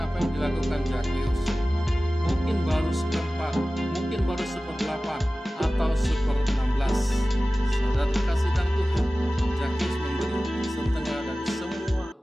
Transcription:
Already playing: upright bass F1, felt piano F3 G#3 C4, string section G#3 F5 C6, synth texture G6
0.19 felt piano F3 G#3 C4, closed hi-hat
0.45 electric slide guitar G4
0.63 closed hi-hat
0.86 closed hi-hat
1.04 electric slide guitar F4, closed hi-hat
1.27 kick
1.46 snare, closed hi-hat
1.69 upright bass D#2
1.87 electric slide guitar F4, kick, closed hi-hat
2.26 felt piano F3 G#3, kick, closed hi-hat
2.31 felt piano C4
2.71 electric slide guitar F4, kick, closed hi-hat
3.12 electric slide guitar G#4, snare, closed hi-hat
3.52 felt piano F3 G#3 C4, closed hi-hat
3.77 electric slide guitar F4, closed hi-hat
3.95 closed hi-hat
4.19 kick
4.38 upright bass G#1, electric slide guitar G#4, snare, closed hi-hat
4.61 upright bass C2
4.79 snare, closed hi-hat
5.04 snare
5.20 kick, closed hi-hat
5.45 snare
5.60 upright bass G1, felt piano G3 A3, string section A4 A5 B5, electric slide guitar B4, kick, closed hi-hat
5.64 felt piano B3
6.04 electric slide guitar A4, kick, open hi-hat
6.47 snare, closed hi-hat
6.85 felt piano G3 A3, closed hi-hat
6.90 felt piano B3
7.12 electric slide guitar A4
7.31 closed hi-hat
7.54 closed hi-hat
7.72 electric slide guitar G4, closed hi-hat
7.95 kick
8.14 snare, closed hi-hat
8.36 upright bass D2
8.55 electric slide guitar G4, kick, closed hi-hat
8.94 felt piano G3 A3, kick, closed hi-hat
8.98 felt piano B3
9.38 electric slide guitar G4, kick, closed hi-hat
9.79 electric slide guitar F#4, snare, closed hi-hat
10.19 felt piano G3 A3, closed hi-hat
10.23 felt piano B3
10.45 electric slide guitar E4, closed hi-hat
10.64 closed hi-hat
10.86 kick
11.05 upright bass B1, electric slide guitar E4, snare, closed hi-hat
11.28 upright bass D2
11.46 snare, closed hi-hat
11.72 snare
11.88 kick, closed hi-hat

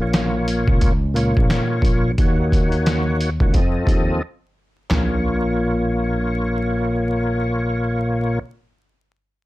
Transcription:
Already playing: fretless electric bass A#1
0.00 tonewheel organ A#2 A#3 F4 C#5
0.13 snare, closed hi-hat
0.48 closed hi-hat
0.68 fretless electric bass C#2, kick
0.81 kick, closed hi-hat
1.14 tonewheel organ A#2 A#3 F4 C#5, closed hi-hat
1.37 fretless electric bass A#1, kick
1.50 snare, closed hi-hat
1.82 fretless electric bass A#1, kick, closed hi-hat
2.18 fretless electric bass D#2, tonewheel organ D#3 A#3 F#4 C#5, kick, closed hi-hat
2.52 kick, closed hi-hat
2.72 closed hi-hat
2.86 snare, closed hi-hat
3.21 closed hi-hat
3.40 fretless electric bass C#2, tonewheel organ D#3 A#3 F#4 C#5, kick
3.52 fretless electric bass F2, tonewheel organ F3 C4 A4 D#5, kick, closed hi-hat
3.87 fretless electric bass D#2, kick, closed hi-hat
4.90 fretless electric bass A#1, tonewheel organ A#2 A#3 F4 C#5, snare, clap, floor tom

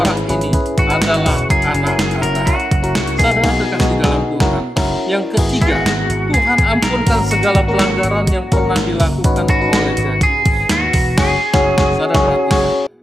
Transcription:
Already playing: fm electric piano G#2 C#4 E4 G#4 B4
0.05 slap bass G#1, snare, closed hi-hat
0.17 closed hi-hat
0.29 slap bass G#1, fm electric piano C#4 E4 G#4 B4, closed hi-hat
0.41 closed hi-hat
0.53 fm electric piano C#4 E4 G#4 B4, kick, closed hi-hat
0.66 closed hi-hat
0.78 slap bass G#1, lead electric guitar F#4, kick, closed hi-hat
0.89 fm electric piano C#4 E4 G#4 B4, closed hi-hat
1.01 slap bass G#1, snare, closed hi-hat
1.14 closed hi-hat
1.26 slap bass E1, fm electric piano C#4 E4 G#4 B4, kick, open hi-hat
1.39 closed hi-hat
1.49 slap bass F#1, fm electric piano C#4 E4 F#4 A#4, lead electric guitar G#4, kick, closed hi-hat
1.62 closed hi-hat
1.74 slap bass F#1, closed hi-hat
1.85 fm electric piano C#4 E4 F#4 A#4, closed hi-hat
1.98 slap bass F#1, snare, closed hi-hat
2.11 closed hi-hat
2.22 slap bass F#1, fm electric piano C#4 E4 F#4 A#4, lead electric guitar A#4, closed hi-hat
2.35 closed hi-hat
2.46 fm electric piano C#4 E4 F#4 A#4, lead electric guitar F#4, kick, closed hi-hat
2.60 closed hi-hat
2.71 slap bass F#1, kick, closed hi-hat
2.83 fm electric piano C#4 E4 F#4 A#4, closed hi-hat
2.95 slap bass C#2, snare, closed hi-hat
3.07 closed hi-hat
3.19 slap bass B1, fm electric piano B2 B3 D#4 F#4 G#4, lead electric guitar G#4, kick, open hi-hat
3.31 closed hi-hat
3.43 slap bass B1, fm electric piano B2 B3 D#4 F#4 G#4, kick, snare, crash
3.79 slap bass B1, fm electric piano B3 D#4 F#4 G#4, kick, snare
4.04 slap bass B1, fm electric piano B3 D#4 F#4 G#4, kick, snare
4.40 slap bass F#1, fm electric piano C#4 E4 F#4 A#4, kick, snare
4.76 slap bass F#1, fm electric piano C#4 E4 F#4 A#4, kick, snare, crash
5.37 slap bass G#1, fm electric piano G#2 B3 E4 F#4 G#4, kick, closed hi-hat, crash
5.49 closed hi-hat
5.61 slap bass G#1, fm electric piano B3 E4 F#4 G#4, lead electric guitar F#4, kick, closed hi-hat
5.74 fm electric piano B3 E4 F#4 G#4
5.85 slap bass G#1, snare, closed hi-hat
6.09 slap bass G#1, closed hi-hat
6.34 lead electric guitar G#4, kick, closed hi-hat
6.58 slap bass G#1, kick, closed hi-hat
6.82 slap bass B1, lead electric guitar A#4, snare, closed hi-hat
7.06 slap bass G#1, fm electric piano G#2 A#3 C#4 F#4 A#4, kick, open hi-hat
7.31 lead electric guitar F#4, closed hi-hat
7.43 closed hi-hat
7.55 slap bass G#1, kick, closed hi-hat
7.68 fm electric piano A#3 C#4 F#4 A#4
7.79 slap bass G#1, snare, closed hi-hat
8.03 slap bass G#1, closed hi-hat
8.27 kick, closed hi-hat
8.52 slap bass G#1, fm electric piano A#3 C#4 F#4 A#4, kick, closed hi-hat
8.76 slap bass G#1, snare, closed hi-hat
9.00 slap bass F#1, kick, open hi-hat
9.24 slap bass G#1, fm electric piano G#2 C#4 D#4 F#4 B4, kick, closed hi-hat
9.36 closed hi-hat
9.48 slap bass G#1, fm electric piano C#4 D#4 F#4 B4, lead electric guitar F#4, kick, closed hi-hat
9.60 fm electric piano C#4 D#4 F#4 B4
9.73 slap bass G#1, snare, closed hi-hat
9.97 slap bass G#1, closed hi-hat
10.21 lead electric guitar G#4, kick, closed hi-hat
10.45 slap bass G#1, kick, closed hi-hat
10.69 slap bass D#2, lead electric guitar F#4, snare, closed hi-hat
10.93 slap bass E1, kick, open hi-hat
11.18 slap bass F#1, fm electric piano C#4 F#4 G#4 C#5, lead electric guitar G#4, kick, snare, crash
11.54 slap bass F#1, fm electric piano C#4 F#4 G#4 C#5, kick, snare
11.78 slap bass F#1, fm electric piano C#4 F#4 G#4 C#5, kick, snare
12.14 slap bass F#1, fm electric piano C#4 F#4 G#4 C#5, kick, snare
12.51 slap bass F#1, fm electric piano C#4 F#4 G#4 C#5, kick, snare, crash

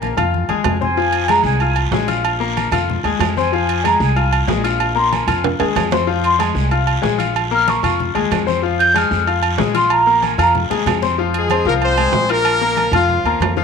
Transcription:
Already playing: upright bass A#1, grand piano A#3 A#4 A#5
0.02 high conga, low timbale, low agogo
0.17 upright bass F2, grand piano F4 F5 F6, low conga, low agogo
0.34 high conga
0.49 upright bass D#2, grand piano G#3 G#4 G#5, high conga, low agogo
0.64 upright bass F2, low conga, low timbale, low agogo
0.81 grand piano C4 C5 C6, flute G#5, low conga
0.97 grand piano F3 F4 F5, high conga, long guiro
1.12 high conga, low agogo
1.28 grand piano G#3 G#4 G#5, flute A#5, high conga, low timbale, low agogo, short guiro
1.43 upright bass C2, flute G#5, short guiro
1.60 grand piano F4 F5 F6, high conga, low agogo, long guiro
1.76 high conga, low agogo
1.91 upright bass A#1, grand piano G#3 G#4 G#5, high conga, low timbale, short guiro
2.08 grand piano F4 F5 F6, high conga, low agogo, short guiro
2.25 low agogo, long guiro
2.40 grand piano A#3 A#4 A#5, high conga
2.57 high conga, low timbale, low agogo, short guiro
2.71 upright bass F2, grand piano F4 F5 F6, low conga, low agogo, short guiro
2.89 high conga, low conga, long guiro
3.04 upright bass D#2, grand piano G#3 G#4 G#5, high conga, low agogo
3.19 upright bass F2, high conga, low timbale, low agogo, short guiro
3.37 grand piano C4 C5 C6, flute G#5, high conga, short guiro
3.52 grand piano F3 F4 F5, high conga, long guiro
3.69 high conga, low agogo
3.84 grand piano G#3 G#4 G#5, flute A#5, high conga, low timbale, low agogo, short guiro
4.00 upright bass C2, flute G#5, short guiro
4.16 grand piano F4 F5 F6, high conga, low agogo, long guiro
4.33 high conga, low agogo
4.47 upright bass A#1, grand piano G#3 G#4 G#5, high conga, low timbale, short guiro
4.64 grand piano F4 F5 F6, low agogo, short guiro
4.80 high conga, low agogo, long guiro
4.95 grand piano A#3 A#4 A#5, flute C6, high conga
5.12 flute G#5, high conga, low timbale, low agogo, short guiro
5.27 upright bass F2, grand piano F4 F5 F6, low conga, low agogo, short guiro
5.44 high conga, low conga, high timbale, long guiro
5.60 upright bass D#2, grand piano G#3 G#4 G#5, high timbale, low agogo
5.76 upright bass F2, high conga, low timbale, low agogo, short guiro
5.91 grand piano C4 C5 C6, high conga, low timbale, short guiro
6.07 grand piano F3 F4 F5, high conga, long guiro
6.24 flute C6, high conga, low agogo
6.39 grand piano G#3 G#4 G#5, flute G#5, high conga, low timbale, low agogo, short guiro
6.55 upright bass C2, short guiro
6.71 grand piano F4 F5 F6, high conga, low agogo, long guiro
6.87 high conga, low agogo
7.02 upright bass A#1, grand piano G#3 G#4 G#5, high conga, low timbale, short guiro
7.18 grand piano F4 F5 F6, high conga, low agogo, short guiro
7.35 low agogo, long guiro
7.51 grand piano A#3 A#4 A#5, flute F6, high conga
7.68 flute C#6, high conga, low timbale, low agogo, short guiro
7.83 upright bass F2, grand piano F4 F5 F6, low conga, low agogo, short guiro
8.00 high conga, low conga, long guiro
8.15 upright bass D#2, grand piano G#3 G#4 G#5, high conga, low agogo
8.31 upright bass F2, high conga, low timbale, low agogo, short guiro
8.47 grand piano C4 C5 C6, high conga, short guiro
8.62 grand piano F3 F4 F5, high conga, long guiro
8.79 flute G6, high conga, low agogo
8.94 grand piano G#3 G#4 G#5, flute F6, high conga, low timbale, low agogo, short guiro
9.11 upright bass F2, short guiro
9.27 grand piano F4 F5 F6, high conga, low agogo, long guiro
9.43 high conga, low agogo
9.58 upright bass A#1, grand piano G#3 G#4 G#5, high conga, low timbale, short guiro
9.74 grand piano F4 F5 F6, flute C6, high conga, low agogo, short guiro
9.90 flute A#5, high conga, low agogo, long guiro
10.07 grand piano A#3 A#4 A#5, high conga
10.23 flute G#5, high conga, low timbale, low agogo, short guiro
10.38 upright bass F2, grand piano F4 F5 F6, flute A#5, high conga, low agogo, short guiro
10.55 low conga, long guiro
10.70 upright bass D#2, grand piano G#3 G#4 G#5, low conga, low agogo
10.86 upright bass F2, low conga, low timbale, low agogo, short guiro
11.02 grand piano C4 C5 C6, low conga, short guiro
11.18 grand piano F3 F4 F5, high conga
11.34 horn section G#3 G#4, high conga, low agogo
11.50 grand piano C4 C5 C6, high conga, low timbale, low agogo
11.65 upright bass C2, grand piano F3 F4 F5, horn section A#3 A#4
11.82 horn section C4 C5, high conga, low agogo
11.98 grand piano G#3 G#4 G#5, high conga, low agogo
12.12 upright bass A#1, high conga, low timbale
12.29 horn section A#3 A#4, grand piano F4 F5 F6, low agogo
12.45 high conga, low agogo
12.61 grand piano A#3 A#4 A#5, high conga
12.77 high conga, low timbale, low agogo
12.92 upright bass F2, horn section F3 F4, grand piano F4 F5 F6, low conga, low agogo
13.09 high conga, low conga
13.24 upright bass D#2, grand piano A#3 A#4 A#5, high conga, low agogo
13.40 upright bass F2, high conga, low timbale, low agogo
13.57 grand piano F3 F4 F5, high conga

